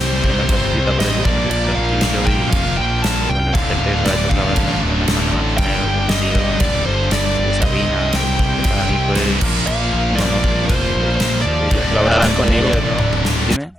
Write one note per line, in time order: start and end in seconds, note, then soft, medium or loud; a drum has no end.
0.00 0.20 C2 medium
0.00 0.46 C3 medium
0.00 0.48 G3 medium
0.00 0.48 C4 loud
0.00 1.24 C4 medium
0.00 1.24 G4 medium
0.00 0.97 C5 loud
0.00 1.24 D5 medium
0.23 0.46 C2 medium
0.23 1.24 C3 medium
0.23 1.25 G3 medium
0.23 1.24 C4 medium
0.23 kick medium
0.48 0.72 G1 medium
0.48 1.23 C3 medium
0.48 1.24 G3 medium
0.48 1.25 C4 medium
0.48 kick loud
0.48 crash medium
0.73 0.96 C2 loud
0.99 1.22 A1 medium
0.99 1.24 D#5 medium
0.99 snare loud
0.99 crash medium
1.24 1.48 A#1 medium
1.24 2.25 A#2 medium
1.24 2.27 F3 medium
1.24 2.25 A#3 loud
1.24 3.54 A#3 medium
1.24 3.54 F4 medium
1.24 3.54 C5 medium
1.24 1.49 D5 medium
1.24 kick loud
1.49 1.72 A#1 loud
1.49 1.75 D5 loud
1.49 crash medium
1.75 1.99 A#1 medium
1.75 2.23 F5 loud
2.01 2.25 A#1 medium
2.01 3.28 A#2 medium
2.01 3.28 F3 medium
2.01 3.29 A#3 medium
2.01 snare loud
2.01 crash medium
2.26 2.50 A#1 medium
2.26 3.29 A#2 medium
2.26 3.28 F3 medium
2.26 3.28 A#3 medium
2.26 2.50 G5 loud
2.26 kick medium
2.50 2.75 F1 medium
2.50 2.77 F5 loud
2.50 kick loud
2.50 crash medium
2.77 3.01 A#1 loud
2.77 3.02 G5 loud
3.02 3.27 A#1 medium
3.02 3.30 A5 loud
3.02 snare loud
3.02 crash medium
3.29 3.52 C2 medium
3.29 3.53 G5 loud
3.54 3.77 D1 medium
3.54 4.54 D2 medium
3.54 4.56 A2 medium
3.54 7.59 D3 medium
3.54 4.56 D3 medium
3.54 7.59 A4 medium
3.54 5.57 D5 medium
3.54 4.07 F5 loud
3.54 kick loud
3.54 crash medium
3.80 4.03 D1 medium
4.05 4.28 D1 medium
4.05 4.29 D5 loud
4.05 snare loud
4.05 crash medium
4.29 4.54 D1 medium
4.29 5.58 A2 medium
4.29 5.57 D3 medium
4.29 4.78 F5 loud
4.29 kick medium
4.34 5.56 D2 medium
4.55 4.80 A1 medium
4.55 5.57 D2 medium
4.55 5.58 A2 medium
4.55 5.58 D3 medium
4.55 kick loud
4.55 crash medium
4.83 5.05 D1 loud
5.08 5.30 D1 medium
5.08 snare loud
5.08 crash medium
5.33 5.56 A1 medium
5.58 5.81 G1 loud
5.58 6.59 G2 medium
5.58 6.60 D3 medium
5.58 6.60 G3 medium
5.58 7.62 G3 medium
5.58 6.11 G5 loud
5.58 kick loud
5.58 crash medium
5.84 6.07 G1 medium
6.09 6.32 G1 loud
6.09 6.60 D#5 loud
6.09 snare loud
6.09 crash medium
6.34 6.58 G1 medium
6.34 7.62 G2 medium
6.34 7.62 D3 medium
6.34 7.61 G3 medium
6.34 kick medium
6.60 6.83 D1 loud
6.60 7.61 G2 medium
6.60 7.62 D3 medium
6.60 7.62 G3 medium
6.60 6.85 D5 loud
6.60 kick loud
6.60 crash medium
6.86 7.09 G1 loud
6.86 7.10 C5 medium
7.11 7.34 G1 medium
7.11 7.61 D5 medium
7.11 snare loud
7.11 crash medium
7.37 7.60 G1 medium
7.62 7.85 C2 loud
7.62 8.63 C3 medium
7.62 8.64 G3 medium
7.62 9.40 C4 medium
7.62 8.64 C4 medium
7.62 9.41 G4 medium
7.62 8.15 D#5 medium
7.62 9.41 D#5 medium
7.62 kick loud
7.62 crash medium
7.88 8.11 C2 medium
8.13 8.36 C2 loud
8.13 9.13 G5 medium
8.13 snare loud
8.13 crash medium
8.39 8.62 C2 medium
8.39 9.40 C3 medium
8.39 9.41 G3 medium
8.39 9.40 C4 loud
8.39 kick medium
8.64 8.88 G1 loud
8.64 9.40 C3 medium
8.64 9.40 G3 medium
8.64 9.41 C4 medium
8.64 kick loud
8.64 crash medium
8.90 9.13 C2 loud
9.15 9.38 C2 medium
9.15 snare loud
9.15 crash medium
9.40 9.64 A#1 medium
9.40 10.42 A#2 medium
9.40 10.44 F3 loud
9.40 10.43 A#3 loud
9.40 11.70 A#3 medium
9.40 11.70 F4 medium
9.40 11.70 C5 medium
9.40 kick loud
9.40 crash loud
9.67 9.90 A#1 loud
9.67 10.20 F5 loud
9.67 crash medium
9.93 10.15 A#1 medium
10.16 10.41 A#1 medium
10.16 11.44 A#2 medium
10.16 11.72 F3 medium
10.16 10.66 D5 loud
10.16 snare loud
10.16 crash medium
10.21 11.46 A#3 medium
10.44 10.66 A#1 medium
10.44 11.45 A#2 medium
10.44 11.72 F3 medium
10.44 11.44 A#3 medium
10.44 kick medium
10.66 10.92 F1 loud
10.66 11.15 C5 loud
10.66 kick loud
10.66 crash medium
10.95 11.17 A#1 loud
11.16 11.43 A#1 medium
11.16 11.41 C5 loud
11.16 snare loud
11.16 crash medium
11.42 11.68 D#2 medium
11.42 13.18 D5 medium
11.71 11.94 D1 loud
11.71 12.72 D2 medium
11.71 12.72 A2 medium
11.71 12.73 D3 loud
11.71 13.57 D4 medium
11.71 13.57 A4 medium
11.71 13.57 D5 medium
11.71 kick loud
11.71 crash medium
11.97 12.19 D1 medium
12.22 12.45 D1 medium
12.22 snare loud
12.22 crash medium
12.47 12.71 D1 medium
12.47 13.57 D2 medium
12.47 13.57 A2 medium
12.47 13.57 D3 medium
12.47 kick medium
12.73 12.96 A1 loud
12.73 13.57 D2 medium
12.73 13.57 A2 medium
12.73 13.57 D3 medium
12.73 kick loud
12.73 high tom medium
12.99 13.22 D1 loud
12.99 mid tom medium
13.13 mid tom medium
13.25 13.47 D1 medium
13.25 snare medium
13.51 13.57 D1 medium
13.51 snare loud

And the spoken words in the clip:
que no sea escrita por ellos, porque la escribí yo y, y bueno, es gente que solo ha hecho colaboraciones con Armando Manzanero, Celine Dion, eh, Sabina, pues para mí fue un honor, ¿no? Que, que ellos colaboraran con conmigo. ellos, ¿no? Dime.